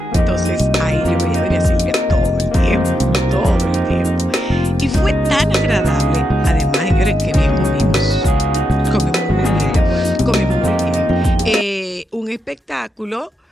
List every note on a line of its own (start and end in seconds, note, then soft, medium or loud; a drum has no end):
0.00 0.10 D#3 medium
0.00 0.10 G#3 medium
0.00 0.11 B3 medium
0.00 0.10 C#4 medium
0.00 0.11 D#4 medium
0.00 0.12 D#4 medium
0.00 0.11 F#4 medium
0.00 0.12 F#4 medium
0.00 0.13 G#4 medium
0.12 0.52 F2 medium
0.12 1.00 A#3 medium
0.12 1.00 C4 medium
0.12 0.29 D#4 medium
0.12 1.01 D#4 medium
0.12 0.28 D#5 loud
0.12 kick loud
0.12 closed hi-hat soft
0.12 shaker soft
0.16 1.02 F4 medium
0.16 1.03 G4 medium
0.30 0.43 D#4 medium
0.45 0.53 D#4 loud
0.45 1.01 D#5 loud
0.45 shaker medium
0.60 0.97 C2 medium
0.60 closed hi-hat medium
0.60 shaker soft
0.74 0.89 A#4 medium
0.74 snare loud
0.74 closed hi-hat soft
0.74 shaker soft
0.90 1.04 F4 loud
0.90 shaker soft
1.01 1.42 F2 medium
1.01 2.50 A#3 medium
1.01 2.50 C4 medium
1.01 2.51 D#4 medium
1.01 1.36 F5 loud
1.05 2.52 F4 medium
1.05 2.53 G4 medium
1.05 shaker medium
1.20 closed hi-hat medium
1.20 shaker soft
1.34 1.49 D#4 medium
1.34 2.51 D#5 loud
1.34 closed hi-hat soft
1.34 shaker soft
1.50 1.87 F2 loud
1.50 1.63 D#4 medium
1.65 1.73 D#4 medium
1.65 kick loud
1.65 shaker medium
1.79 closed hi-hat medium
1.79 shaker soft
1.94 2.09 A#4 medium
1.94 snare loud
1.94 closed hi-hat soft
1.94 shaker soft
2.10 2.47 F1 medium
2.10 2.24 F4 loud
2.10 kick loud
2.25 shaker medium
2.40 closed hi-hat medium
2.40 shaker soft
2.51 2.92 F2 loud
2.51 3.39 A#3 medium
2.51 3.40 C4 medium
2.51 2.68 D#4 medium
2.51 3.41 D#4 medium
2.51 2.83 C5 medium
2.51 kick loud
2.51 closed hi-hat soft
2.51 shaker soft
2.56 3.42 F4 medium
2.56 3.43 G4 medium
2.70 2.83 D#4 medium
2.70 mid tom medium
2.84 2.93 D#4 loud
2.84 4.61 C5 medium
2.84 shaker medium
3.00 3.37 C2 medium
3.00 closed hi-hat medium
3.00 mid tom medium
3.00 shaker soft
3.14 3.28 A#4 medium
3.14 snare loud
3.14 closed hi-hat soft
3.14 shaker soft
3.30 3.44 F4 loud
3.30 shaker soft
3.42 3.82 F2 medium
3.42 4.90 A#3 medium
3.42 4.91 C4 medium
3.42 4.91 D#4 medium
3.42 kick loud
3.42 shaker medium
3.47 4.92 F4 medium
3.47 4.93 G4 medium
3.60 closed hi-hat medium
3.60 shaker soft
3.74 3.89 D#4 medium
3.74 closed hi-hat soft
3.74 shaker soft
3.90 4.27 F2 medium
3.90 4.03 D#4 medium
4.05 4.13 D#4 loud
4.05 shaker medium
4.20 closed hi-hat medium
4.20 shaker soft
4.34 4.49 A#4 medium
4.34 snare loud
4.34 closed hi-hat soft
4.34 shaker soft
4.50 4.87 F1 medium
4.50 4.64 F4 loud
4.65 shaker medium
4.80 closed hi-hat medium
4.80 shaker soft
4.91 5.32 C#2 loud
4.91 5.79 B3 medium
4.91 5.80 C#4 medium
4.91 5.81 D#4 medium
4.91 5.09 D#4 medium
4.91 kick loud
4.91 closed hi-hat soft
4.95 5.82 F#4 medium
4.95 5.83 G#4 medium
4.95 5.23 D#5 medium
4.95 shaker soft
5.10 5.23 D#4 medium
5.25 5.33 D#4 loud
5.25 5.81 D#5 loud
5.25 shaker medium
5.40 5.77 G#1 medium
5.40 closed hi-hat medium
5.40 shaker soft
5.54 5.69 B4 medium
5.54 snare loud
5.54 closed hi-hat soft
5.54 shaker soft
5.70 5.84 F#4 loud
5.70 shaker soft
5.81 6.22 C#2 medium
5.81 7.29 B3 medium
5.81 7.30 C#4 medium
5.81 7.31 D#4 medium
5.85 7.32 F#4 medium
5.85 7.33 G#4 medium
5.85 6.16 F5 loud
5.85 shaker medium
6.00 closed hi-hat medium
6.00 shaker soft
6.15 6.29 D#4 medium
6.15 6.37 F#5 loud
6.15 closed hi-hat soft
6.15 shaker soft
6.30 6.67 C#2 medium
6.30 6.43 D#4 medium
6.40 6.46 F#5 medium
6.44 6.53 D#4 medium
6.44 7.07 F5 loud
6.44 kick loud
6.44 shaker medium
6.60 closed hi-hat medium
6.60 shaker soft
6.74 6.89 B4 medium
6.74 snare loud
6.74 closed hi-hat soft
6.74 shaker soft
6.90 7.27 G#1 medium
6.90 7.04 F#4 loud
6.90 kick loud
7.05 7.33 D#5 medium
7.05 shaker medium
7.20 closed hi-hat medium
7.20 shaker soft
7.31 7.72 C#2 loud
7.31 8.20 B3 medium
7.31 8.20 C#4 medium
7.31 7.49 D#4 medium
7.31 8.21 D#4 medium
7.31 8.27 C#5 medium
7.31 kick loud
7.31 closed hi-hat soft
7.31 shaker soft
7.36 8.22 F#4 medium
7.36 8.23 G#4 medium
7.49 7.63 D#4 medium
7.49 mid tom medium
7.65 7.73 D#4 loud
7.65 shaker medium
7.80 8.17 G#1 medium
7.80 closed hi-hat medium
7.80 mid tom medium
7.80 shaker soft
7.94 8.09 B4 medium
7.94 snare medium
7.94 closed hi-hat soft
7.94 shaker soft
8.10 8.24 F#4 loud
8.10 shaker soft
8.21 8.62 C#2 medium
8.21 9.40 B3 medium
8.21 9.41 C#4 medium
8.21 9.42 D#4 medium
8.21 8.53 F5 medium
8.21 kick loud
8.21 shaker medium
8.26 9.43 F#4 medium
8.26 9.43 G#4 medium
8.40 closed hi-hat medium
8.40 shaker soft
8.54 8.69 D#4 medium
8.54 9.41 F#5 loud
8.54 closed hi-hat soft
8.54 shaker soft
8.70 9.06 C#2 medium
8.70 8.83 D#4 medium
8.70 shaker soft
8.85 8.93 D#4 loud
8.85 shaker medium
9.00 closed hi-hat medium
9.00 shaker soft
9.14 9.29 B4 medium
9.14 snare loud
9.14 closed hi-hat soft
9.14 shaker soft
9.30 9.66 G#1 medium
9.30 9.44 F#4 loud
9.43 9.70 B3 medium
9.43 9.71 C#4 medium
9.43 9.71 D#4 medium
9.43 9.71 F#4 medium
9.43 9.72 G#4 medium
9.43 mid tom medium
9.43 shaker medium
9.60 closed hi-hat medium
9.60 shaker soft
9.68 10.59 A#3 medium
9.68 9.75 F5 medium
9.73 10.12 F2 loud
9.73 10.60 C4 medium
9.73 10.61 D#4 medium
9.73 9.88 D#4 medium
9.73 10.62 F4 medium
9.73 10.94 D#5 loud
9.73 kick loud
9.73 closed hi-hat soft
9.73 high bongo soft
9.73 shaker soft
9.78 10.63 G4 medium
9.90 10.03 D#4 medium
10.05 10.13 D#4 loud
10.05 shaker medium
10.19 10.57 C2 medium
10.19 closed hi-hat medium
10.19 high conga loud
10.19 shaker soft
10.34 10.49 A#4 medium
10.34 snare medium
10.34 closed hi-hat soft
10.34 high bongo medium
10.34 shaker soft
10.50 10.64 F4 loud
10.50 shaker soft
10.61 11.01 F2 medium
10.61 11.61 A#3 medium
10.61 11.61 C4 medium
10.61 11.61 D#4 medium
10.61 low conga medium
10.61 shaker medium
10.66 11.61 F4 medium
10.66 11.61 G4 medium
10.79 closed hi-hat medium
10.79 high bongo soft
10.79 shaker soft
10.94 11.08 D#4 medium
10.94 11.02 D#5 loud
10.94 closed hi-hat soft
10.94 shaker soft
11.09 11.46 F2 medium
11.09 11.23 D#4 medium
11.09 11.24 G5 loud
11.09 high conga medium
11.24 11.33 D#4 loud
11.24 11.41 G5 loud
11.24 kick loud
11.24 shaker medium
11.39 11.55 F5 loud
11.39 closed hi-hat medium
11.39 high bongo medium
11.39 shaker soft
11.54 11.61 A#4 medium
11.54 11.61 D#5 medium
11.54 snare loud
11.54 closed hi-hat soft
11.54 shaker soft